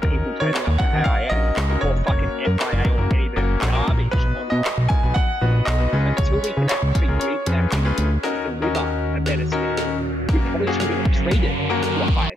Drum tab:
HH |--------|--------|--------|xxxxxxxx|
CP |--x---x-|--x---x-|--x---x-|--x---x-|
SD |--o---o-|--o---o-|--o---o-|--o---o-|
BD |o--oo---|o--oo--o|o--oo---|o--o----|

HH |--------|--------|
CP |--------|--------|
SD |o-o-o-o-|o-o-o-o-|
BD |--------|o--oo--o|